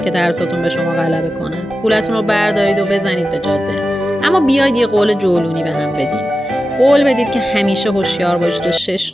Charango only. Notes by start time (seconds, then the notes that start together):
0.00 A4 D5 F#5
0.18 D5 F#5
0.37 E4 G4 C5 E5 G5
0.76 E4 C5 E5 G5
0.95 E4 C5 G5
1.14 E4 C5 E5 G5
1.52 E4 C5 E5 G5
1.70 E4 C5 G5
1.90 E4 G4 B4 E5 G5
2.27 E4 B4 E5 G5
2.47 E4 B4 G5
2.66 E4 B4 E5 G5
3.05 E4 B4 E5 G5
3.25 E4 B4 G5
3.44 G4 B4 D5 G5 B5
3.81 B4 D5 G5 B5
4.00 B4 D5 B5
4.20 B4 D5 G5 B5
4.58 B4 D5 G5 B5
4.77 B4 D5 B5
4.96 A4 D5 F#5
5.35 A4 D5 F#5
5.54 D5 F#5
5.73 A4 D5 F#5
6.11 A4 D5 F#5
6.29 D5 F#5
6.49 E4 G4 C5 E5 G5
6.86 E4 C5 E5 G5
7.06 E4 C5 G5
7.25 E4 C5 E5 G5
7.64 E4 C5 E5 G5
7.84 E4 C5 G5
8.02 E4 G4 B4 E5 G5
8.41 E4 B4 E5 G5
8.60 E4 B4 G5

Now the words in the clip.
که ترساتون به شما غلبه کنن. پولتون رو بردارید و بزنید به جاده. اما بیاید یه قول جولونی به هم بدیم. قول بدید که همیشه هوشیار باشید و شش